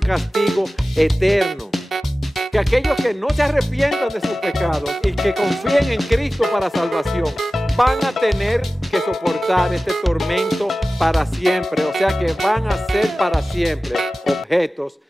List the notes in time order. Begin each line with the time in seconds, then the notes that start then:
0.02 A1, kick
0.16 snare, closed hi-hat
0.34 A4, closed hi-hat
0.47 snare, closed hi-hat
0.65 snare, closed hi-hat
0.78 B1, kick, open hi-hat
0.96 G#1, snare, closed hi-hat
1.10 A1, kick, closed hi-hat
1.28 snare
1.41 F#4, closed hi-hat
1.59 muted picked electric bass stroke, closed hi-hat
1.73 snare, closed hi-hat
1.91 F#4
2.04 C#2, closed hi-hat
2.23 snare, closed hi-hat
2.36 F#4, muted picked electric bass stroke, closed hi-hat
2.53 B1, closed hi-hat
2.66 kick, snare, closed hi-hat
2.84 F#4, kick, closed hi-hat
2.98 snare, closed hi-hat
3.29 C#2, kick, open hi-hat
3.47 G#1, closed hi-hat
3.60 A1, closed hi-hat
3.79 snare, closed hi-hat
3.91 F#4 C#5 E5, closed hi-hat
4.09 muted picked electric bass stroke, closed hi-hat
4.23 F#4 C#5 E5, snare, closed hi-hat
4.41 F#4, muted clean electric guitar stroke
4.54 C#2 F#4 C#5 E5, closed hi-hat
4.73 muted clean electric guitar stroke, snare, closed hi-hat
4.86 F#4, muted clean electric guitar stroke, muted picked electric bass stroke, closed hi-hat
5.04 B1, muted clean electric guitar stroke, kick, closed hi-hat
5.18 F#4 C#5 E5, snare, closed hi-hat
5.36 F#4, muted clean electric guitar stroke, closed hi-hat
5.49 muted clean electric guitar stroke, snare
5.66 F#4 C#5 E5, muted picked electric bass stroke, snare
5.80 C#2, muted clean electric guitar stroke, snare
5.97 muted clean electric guitar stroke, snare
6.12 F#1, kick, closed hi-hat
6.31 snare, closed hi-hat
6.42 G#4 A4 B4 E5, closed hi-hat
6.59 muted picked electric bass stroke, closed hi-hat
6.74 A4 B4 E5, snare, closed hi-hat
6.92 G#4, muted clean electric guitar stroke
7.05 B1 A4 B4 E5, closed hi-hat
7.23 muted clean electric guitar stroke, snare, closed hi-hat
7.36 G#4, muted clean electric guitar stroke, muted picked electric bass stroke, closed hi-hat
7.54 A1 A4 B4 E5, closed hi-hat
7.67 muted clean electric guitar stroke, kick, snare, closed hi-hat
7.85 A4, muted clean electric guitar stroke, kick, closed hi-hat
7.99 muted clean electric guitar stroke, snare, closed hi-hat
8.16 A4 B4 E5, closed hi-hat
8.30 B1, muted clean electric guitar stroke, kick, open hi-hat
8.48 F1, muted clean electric guitar stroke, closed hi-hat
8.62 F#1, closed hi-hat
8.82 snare
8.93 A4 B4 E5, closed hi-hat
9.12 muted picked electric bass stroke, closed hi-hat
9.25 A4 B4 E5, snare, closed hi-hat
9.42 A4, muted clean electric guitar stroke, closed hi-hat
9.57 B1 A4 B4 E5, open hi-hat
9.74 muted clean electric guitar stroke, snare, closed hi-hat
9.88 G#4, muted picked electric bass stroke, muted clean electric guitar stroke, closed hi-hat
10.06 A1, muted clean electric guitar stroke, kick
10.20 A4 B4 E5, snare, closed hi-hat
10.37 A4, muted clean electric guitar stroke, closed hi-hat
10.51 muted clean electric guitar stroke, snare, closed hi-hat
10.69 A4 B4 E5, snare, closed hi-hat
10.82 B1, muted clean electric guitar stroke, kick, open hi-hat
11.00 G#1, muted clean electric guitar stroke, snare, closed hi-hat
11.14 A1, kick, closed hi-hat
11.32 snare
11.45 F#4 C#5 E5, closed hi-hat
11.62 muted picked electric bass stroke, closed hi-hat
11.77 F#4 C#5 E5, snare, closed hi-hat
11.94 F#4, muted clean electric guitar stroke, closed hi-hat
12.08 C#2 F#4 C#5 E5, closed hi-hat
12.25 muted clean electric guitar stroke, snare, closed hi-hat
12.38 F#4, muted clean electric guitar stroke, muted picked electric bass stroke, closed hi-hat
12.55 B1, muted clean electric guitar stroke
12.70 F#4 C#5 E5, kick, snare, closed hi-hat
12.89 F#4, muted clean electric guitar stroke, kick, closed hi-hat
13.02 muted clean electric guitar stroke, snare, closed hi-hat
13.19 F#4 C#5 E5, closed hi-hat
13.32 C#2, muted clean electric guitar stroke, kick, open hi-hat
13.50 G#1, muted clean electric guitar stroke, closed hi-hat
13.65 A1, closed hi-hat
13.83 snare
13.95 F#4 C#5 E5, closed hi-hat
14.14 muted picked electric bass stroke, closed hi-hat
14.26 F#4 C#5 E5, snare, closed hi-hat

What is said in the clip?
castigo eterno que aquellos que no se arrepientan de sus pecados y que confíen en Cristo para salvación van a tener que soportar este tormento para siempre, o sea que van a ser para siempre objetos